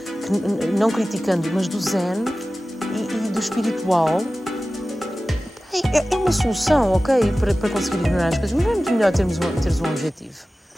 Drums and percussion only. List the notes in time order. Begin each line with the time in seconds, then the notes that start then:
0.06 shaker
0.21 shaker
0.34 shaker
0.48 shaker
0.61 shaker
0.77 shaker
0.89 shaker
1.04 shaker
1.16 shaker
1.31 shaker
1.44 shaker
1.59 shaker
1.71 shaker
1.87 cross-stick, shaker
1.99 shaker
2.14 shaker
2.26 cross-stick, shaker
2.42 shaker
2.54 shaker
2.69 shaker
2.81 cross-stick, shaker
2.97 shaker
3.10 shaker
3.25 shaker
3.36 cross-stick, shaker
3.52 cross-stick, shaker
3.64 shaker
3.79 shaker
3.91 shaker
4.07 cross-stick, shaker
4.19 shaker
4.34 shaker
4.46 cross-stick, shaker
4.62 shaker
4.74 shaker
4.89 shaker
5.02 cross-stick, shaker
5.17 shaker
5.29 kick, snare
5.84 kick, shaker
5.99 shaker
6.11 shaker
6.27 cross-stick, shaker
6.39 kick, shaker
6.54 shaker
6.67 cross-stick, shaker
6.82 shaker
6.94 kick, shaker
7.09 shaker
7.22 cross-stick, shaker
7.37 kick, shaker
7.49 kick, shaker
7.65 shaker
7.76 cross-stick, open hi-hat, shaker
7.92 cross-stick, shaker
8.04 kick, shaker
8.19 shaker
8.31 shaker
8.47 shaker
8.59 kick, shaker
8.74 shaker
8.87 cross-stick, shaker
9.02 shaker
9.14 kick, shaker
9.29 shaker
9.42 cross-stick, snare, shaker
9.57 kick, shaker
9.69 kick, shaker
9.84 cross-stick, shaker
9.96 open hi-hat, shaker